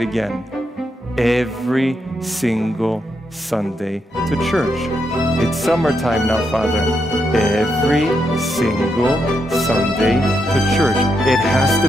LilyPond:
<<
  \new Staff \with { instrumentName = "Violin section" } { \time 4/4 \key e \minor \tempo 4 = 123 r4 e''4 r4 dis''4 | r4 e''4 r4 e''4 | b''8 d'''8 c'''8 b''8 e'''8 d'''8 e'''8 g'''8 | fis'''8 dis'''8 fis'''4 fis'''8 g'''8 fis'''4 |
b''8 d'''8 c'''8 b''8 e'''8 d'''8 e'''4 | fis'''8 e'''8 g'''4 g'''8 a'''8 g'''4 | }
  \new Staff \with { instrumentName = "Violin section" } { \time 4/4 \key e \minor r4 c''4 r4 b'4 | r4 b'4 r4 b'4 | b'8 d''8 c''8 b'8 e''8 d''8 e''8 g''8 | fis''8 dis''8 fis''4 fis''8 g''8 fis''4 |
b'8 d''8 c''8 b'8 e''8 d''8 e''4 | fis''8 e''8 g''4 g''8 a''8 g''4 | }
  \new Staff \with { instrumentName = "Viola section" } { \time 4/4 \key e \minor r4 fis'4 r4 a'4 | r4 g'4 r4 g'4 | <b g'>8 <b g'>8 <b g'>8 <b g'>8 <b g'>8 <b g'>8 <b g'>8 <b g'>8 | <b a'>8 <b a'>8 <b a'>8 <b a'>8 <b a'>8 <b a'>8 <b a'>8 <b a'>8 |
<b g'>8 <b g'>8 <b g'>8 <b g'>8 <b g'>8 <b g'>8 <b g'>8 <b g'>8 | <b e'>8 <b e'>8 <b e'>8 <b e'>8 <b e'>8 <b e'>8 <b e'>8 <b e'>8 | }
  \new Staff \with { instrumentName = "Cello section" } { \clef bass \time 4/4 \key e \minor a8 c'8 d'8 c'8 b4. fis8 | fis4 e2 r4 | e,4 e,4 e,4 e,4 | dis,4 dis,4 dis,4 dis,4 |
e,4 e,4 e,4 e,4 | g,4 g,4 g,4 g,4 | }
  \new Staff \with { instrumentName = "Double bass section" } { \clef bass \time 4/4 \key e \minor a,,4 r4 b,,4 r4 | e,4 r4 b,,4 r4 | e,,4 e,,4 e,,4 e,,4 | dis,4 dis,4 dis,4 dis,4 |
e,,4 e,,4 e,,4 e,,4 | g,,4 g,,4 g,,4 g,,4 | }
>>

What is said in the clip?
again. Every single Sunday to church. It's summertime now, Father. Every single Sunday to church. It has to